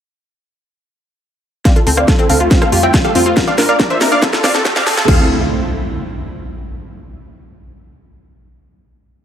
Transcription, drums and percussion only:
1.65 kick loud
1.65 snare soft
1.65 closed hi-hat medium
1.76 closed hi-hat soft
1.87 open hi-hat loud
1.97 cross-stick medium
1.97 closed hi-hat soft
2.08 kick loud
2.08 snare soft
2.08 closed hi-hat medium
2.19 closed hi-hat soft
2.29 open hi-hat loud
2.51 kick loud
2.51 snare medium
2.51 closed hi-hat medium
2.62 cross-stick medium
2.62 closed hi-hat soft
2.72 open hi-hat loud
2.83 closed hi-hat soft
2.94 kick loud
2.94 snare medium
2.94 closed hi-hat medium
3.04 closed hi-hat soft
3.15 open hi-hat loud
3.26 closed hi-hat soft
3.37 kick loud
3.37 snare medium
3.37 closed hi-hat medium
3.47 closed hi-hat soft
3.58 snare medium
3.58 open hi-hat loud
3.69 closed hi-hat soft
3.80 kick loud
3.80 snare medium
3.80 closed hi-hat medium
3.90 closed hi-hat soft
4.01 snare medium
4.01 open hi-hat loud
4.12 closed hi-hat soft
4.22 kick loud
4.22 snare medium
4.22 closed hi-hat medium
4.33 snare medium
4.33 closed hi-hat soft
4.44 kick medium
4.44 snare loud
4.44 open hi-hat loud
4.55 snare medium
4.55 closed hi-hat soft
4.65 kick loud
4.65 snare loud
4.65 closed hi-hat medium
4.76 snare medium
4.76 closed hi-hat soft
4.87 snare loud
4.87 open hi-hat loud
4.97 snare loud
4.97 closed hi-hat soft
5.08 kick loud
5.08 crash medium

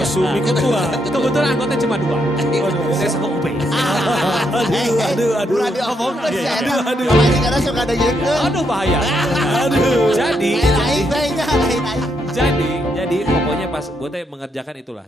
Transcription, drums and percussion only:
0.05 taiko soft
7.10 taiko medium
7.98 taiko medium
8.86 taiko medium
9.75 taiko medium
10.63 taiko medium
11.51 taiko medium
12.39 taiko medium
13.28 taiko medium

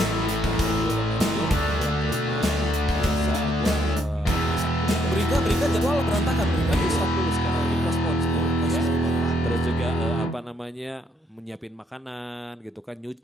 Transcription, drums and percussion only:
0.29 closed hi-hat medium
0.44 kick medium
0.59 kick medium
0.59 closed hi-hat medium
0.90 closed hi-hat medium
1.20 snare loud
1.20 closed hi-hat medium
1.51 kick loud
1.51 closed hi-hat medium
1.81 closed hi-hat medium
2.12 closed hi-hat medium
2.43 snare medium
2.43 closed hi-hat medium
2.74 closed hi-hat medium
2.89 kick medium
3.03 kick medium
3.03 closed hi-hat medium
3.35 closed hi-hat medium
3.65 snare loud
3.65 closed hi-hat medium
3.97 closed hi-hat medium
4.27 kick medium
4.27 closed hi-hat medium
4.58 closed hi-hat medium
4.88 snare medium
4.88 closed hi-hat medium
5.20 closed hi-hat medium
5.35 kick medium
5.50 kick medium
5.50 closed hi-hat medium
5.81 closed hi-hat medium
6.13 snare medium
6.27 high tom medium
6.42 mid tom medium
6.58 floor tom medium
6.73 kick medium
6.73 floor tom medium
6.73 crash medium

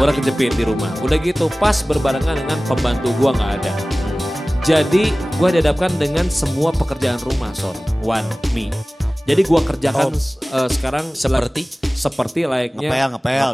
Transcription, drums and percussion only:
0.11 tambourine soft
0.11 cabasa soft
0.23 open hi-hat loud
0.23 tambourine medium
0.38 cross-stick medium
0.38 tambourine soft
0.38 muted conga medium
0.38 cabasa medium
0.51 kick loud
0.51 snare loud
0.51 tambourine soft
0.51 high conga medium
0.51 cabasa medium
0.67 tambourine soft
0.67 low conga medium
0.67 cabasa soft
0.79 open hi-hat loud
0.79 tambourine medium
0.96 tambourine soft
0.96 muted conga soft
0.96 low conga medium
0.96 cabasa medium
1.08 kick loud
1.08 tambourine medium
1.08 cabasa medium
1.24 tambourine soft
1.24 cabasa soft
1.36 snare medium
1.36 open hi-hat loud
1.36 tambourine medium
1.36 muted conga medium
1.36 high conga loud
1.51 tambourine soft
1.51 cabasa medium
1.64 kick loud
1.64 snare loud
1.64 tambourine soft
1.64 cabasa medium
1.81 tambourine soft
1.81 cabasa soft
1.92 kick medium
1.92 open hi-hat loud
1.92 tambourine loud
1.92 muted conga medium
2.08 tambourine soft
2.08 high conga medium
2.08 cabasa medium
2.21 kick loud
2.21 tambourine medium
2.21 cabasa medium
2.36 tambourine soft
2.36 cabasa soft
2.49 cross-stick medium
2.49 open hi-hat loud
2.49 tambourine medium
2.65 tambourine soft
2.65 cabasa medium
2.77 kick loud
2.77 snare loud
2.77 tambourine medium
2.77 high conga medium
2.77 cabasa medium
2.93 tambourine soft
2.93 low conga medium
2.93 cabasa soft
3.06 open hi-hat loud
3.06 tambourine medium
3.21 tambourine soft
3.21 low conga medium
3.21 cabasa medium
3.34 kick loud
3.34 tambourine medium
3.34 cabasa medium
3.51 tambourine soft
3.51 cabasa soft
3.63 open hi-hat loud
3.63 tambourine medium
3.63 muted conga medium
3.63 high conga medium
3.78 cross-stick medium
3.78 tambourine soft
3.78 cabasa medium
3.91 kick loud
3.91 snare loud
3.91 tambourine medium
3.91 cabasa medium
4.07 tambourine soft
4.07 cabasa soft
4.19 open hi-hat loud
4.19 tambourine loud
4.34 tambourine soft
4.34 high conga medium
4.34 cabasa medium
4.47 kick loud
4.47 tambourine medium
4.47 cabasa medium
4.64 tambourine soft
4.64 cabasa soft
4.76 open hi-hat loud
4.76 tambourine loud
4.91 cross-stick medium
4.91 tambourine soft
4.91 muted conga soft
4.91 cabasa medium
5.04 kick loud
5.04 snare loud
5.04 tambourine soft
5.04 high conga medium
5.04 cabasa medium
5.19 tambourine soft
5.19 low conga medium
5.19 cabasa soft
5.32 open hi-hat loud
5.32 tambourine loud
5.47 tambourine soft
5.47 muted conga soft
5.47 low conga medium
5.47 cabasa medium
5.60 kick loud
5.60 tambourine medium
5.60 cabasa medium
5.76 tambourine soft
5.76 cabasa soft
5.88 open hi-hat loud
5.88 tambourine loud
5.88 muted conga medium
5.88 high conga medium
6.05 tambourine soft
6.05 cabasa medium
6.17 kick loud
6.17 snare loud
6.17 tambourine medium
6.17 cabasa medium
6.33 tambourine soft
6.33 cabasa soft
6.46 cross-stick medium
6.46 open hi-hat medium
6.46 tambourine loud
6.46 muted conga medium
6.61 tambourine soft
6.61 high conga medium
6.61 cabasa medium
6.74 kick loud
6.74 tambourine medium
6.74 cabasa medium
6.88 tambourine soft
6.88 cabasa soft
7.02 cross-stick medium
7.02 open hi-hat loud
7.02 tambourine medium
7.18 tambourine soft
7.18 cabasa medium
7.30 kick loud
7.30 snare loud
7.30 tambourine soft
7.30 high conga medium
7.30 cabasa medium
7.46 tambourine soft
7.46 low conga loud
7.46 cabasa soft
7.59 open hi-hat medium
7.59 tambourine loud
7.74 tambourine soft
7.74 low conga medium
7.74 cabasa medium
7.87 kick loud
7.87 cabasa medium
8.03 cabasa soft
8.15 open hi-hat loud
8.31 cross-stick medium
8.31 cabasa medium
8.44 kick loud
8.44 snare loud
8.44 cabasa medium
8.60 cabasa soft
8.72 cross-stick medium
8.72 open hi-hat medium
8.88 cabasa medium
9.00 kick loud
9.00 cabasa medium
9.17 cabasa soft
9.29 open hi-hat loud
9.45 cross-stick medium
9.45 cabasa medium
9.57 kick loud
9.57 snare loud
9.57 cabasa medium
9.73 cabasa soft
9.85 open hi-hat medium
10.01 cabasa medium
10.14 kick loud
10.14 cabasa medium
10.30 cabasa soft
10.42 snare medium
10.42 open hi-hat loud
10.58 cross-stick medium
10.58 cabasa medium
10.70 kick loud
10.70 snare loud
10.70 cabasa medium
10.87 cabasa soft
10.99 open hi-hat medium
11.15 cabasa medium
11.27 kick loud
11.27 cabasa medium
11.43 cabasa soft
11.56 cross-stick medium
11.56 open hi-hat loud
11.71 cabasa medium
11.83 kick loud
11.83 snare loud
11.83 cabasa medium
12.00 cabasa soft
12.12 open hi-hat medium
12.28 cabasa medium

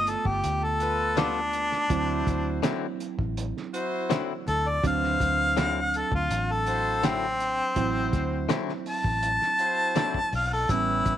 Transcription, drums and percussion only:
0.07 closed hi-hat medium
0.25 kick medium
0.44 closed hi-hat medium
0.80 closed hi-hat medium
1.17 snare loud
1.17 closed hi-hat medium
1.53 closed hi-hat medium
1.72 snare soft
1.90 kick loud
1.90 closed hi-hat medium
2.27 kick medium
2.27 closed hi-hat medium
2.63 snare loud
2.63 closed hi-hat medium
3.00 closed hi-hat medium
3.19 kick medium
3.37 closed hi-hat medium
3.57 snare soft
3.74 closed hi-hat medium
4.10 snare loud
4.10 closed hi-hat medium
4.48 closed hi-hat medium
4.84 kick loud
4.84 closed hi-hat medium
5.04 snare soft
5.20 kick medium
5.20 closed hi-hat medium
5.57 snare loud
5.57 closed hi-hat medium
5.94 closed hi-hat medium
6.12 kick medium
6.30 closed hi-hat medium
6.67 closed hi-hat medium
7.03 snare loud
7.03 closed hi-hat medium
7.40 closed hi-hat medium
7.76 kick loud
7.76 closed hi-hat medium
8.13 kick medium
8.13 snare soft
8.13 closed hi-hat medium
8.49 snare loud
8.49 closed hi-hat medium
8.69 snare soft
8.86 open hi-hat medium
9.04 kick medium
9.23 closed hi-hat medium
9.42 snare soft
9.59 closed hi-hat medium
9.96 snare loud
9.96 closed hi-hat medium
10.14 kick medium
10.32 open hi-hat medium
10.69 kick loud
10.69 closed hi-hat medium
11.06 kick medium
11.06 closed hi-hat medium

